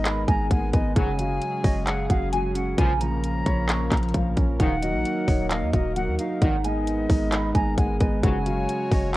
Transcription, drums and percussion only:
0.05 clap, closed hi-hat
0.28 kick, closed hi-hat
0.51 kick, closed hi-hat
0.73 kick, closed hi-hat
0.96 kick, closed hi-hat
1.19 closed hi-hat
1.42 closed hi-hat
1.64 kick, open hi-hat
1.87 clap, closed hi-hat
2.10 kick, closed hi-hat
2.33 closed hi-hat
2.55 closed hi-hat
2.78 kick, closed hi-hat
3.01 closed hi-hat
3.23 closed hi-hat
3.46 kick, closed hi-hat
3.69 clap, closed hi-hat
3.92 kick, clap, closed hi-hat
3.97 closed hi-hat
4.03 closed hi-hat
4.09 closed hi-hat
4.14 kick, closed hi-hat
4.37 kick, closed hi-hat
4.60 kick, closed hi-hat
4.82 closed hi-hat
5.05 closed hi-hat
5.28 kick, open hi-hat
5.51 clap, closed hi-hat
5.73 kick, closed hi-hat
5.96 closed hi-hat
6.19 closed hi-hat
6.42 kick, closed hi-hat
6.64 closed hi-hat
6.87 closed hi-hat
7.10 kick, open hi-hat
7.32 clap, closed hi-hat
7.55 kick, closed hi-hat
7.78 kick, closed hi-hat
8.01 kick, closed hi-hat
8.23 kick, closed hi-hat
8.46 closed hi-hat
8.69 closed hi-hat
8.91 kick, open hi-hat

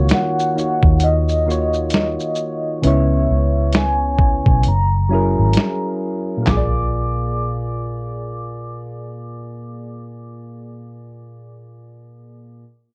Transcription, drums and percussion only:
0.09 snare, closed hi-hat, shaker
0.39 shaker
0.58 shaker
0.83 kick
1.00 closed hi-hat, shaker
1.29 shaker
1.51 shaker
1.74 shaker
1.90 snare, closed hi-hat, shaker
2.20 shaker
2.36 shaker
2.84 closed hi-hat
3.72 snare, closed hi-hat
4.18 kick
4.46 kick
4.63 closed hi-hat
5.53 snare, closed hi-hat
6.47 snare, clap, floor tom

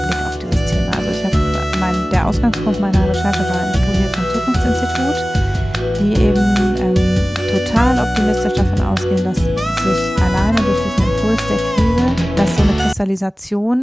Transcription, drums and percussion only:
0.12 finger snap, closed hi-hat
0.32 closed hi-hat
0.52 kick, closed hi-hat
0.72 kick, closed hi-hat
0.93 finger snap, closed hi-hat
1.13 closed hi-hat
1.33 kick, closed hi-hat
1.54 closed hi-hat
1.73 finger snap, closed hi-hat
1.94 closed hi-hat
2.13 kick, closed hi-hat
2.34 kick, closed hi-hat
2.54 finger snap, closed hi-hat
2.74 closed hi-hat
2.94 kick, closed hi-hat
3.14 closed hi-hat
3.33 finger snap, closed hi-hat
3.54 closed hi-hat
3.74 kick, closed hi-hat
3.94 kick, closed hi-hat
4.14 finger snap, closed hi-hat
4.34 closed hi-hat
4.54 kick, closed hi-hat
4.75 closed hi-hat
4.95 finger snap, closed hi-hat
5.15 closed hi-hat
5.35 kick, closed hi-hat
5.55 kick, closed hi-hat
5.75 finger snap, closed hi-hat
5.95 closed hi-hat
6.15 kick, closed hi-hat
6.36 closed hi-hat
6.56 finger snap, closed hi-hat
6.77 closed hi-hat
6.96 kick, closed hi-hat
7.16 kick, closed hi-hat
7.36 finger snap, closed hi-hat
7.56 closed hi-hat
7.76 kick, closed hi-hat
7.97 closed hi-hat
8.16 finger snap, closed hi-hat
8.37 closed hi-hat
8.57 kick, closed hi-hat
8.77 kick, closed hi-hat
8.97 finger snap, closed hi-hat
9.17 closed hi-hat
9.37 kick, closed hi-hat
9.58 closed hi-hat
9.77 finger snap, closed hi-hat
9.98 closed hi-hat
10.17 kick, closed hi-hat
10.37 kick, closed hi-hat
10.57 finger snap, closed hi-hat
10.77 closed hi-hat
10.98 kick, closed hi-hat
11.18 closed hi-hat
11.38 finger snap, closed hi-hat
11.59 closed hi-hat
11.78 kick, snare, closed hi-hat
11.98 snare, closed hi-hat
12.08 snare
12.18 snare, closed hi-hat
12.37 snare, closed hi-hat
12.48 snare
12.58 kick, closed hi-hat, crash
12.78 closed hi-hat

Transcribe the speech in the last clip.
Blick auf dieses Thema. Also ich habe mein, der Ausgangspunkt meiner Recherche war eine Studie vom Zukunftsinstitut, die eben ähm, total optimistisch davon ausgehen, dass sich alleine durch diesen Impuls der Krise, dass so eine Kristallisation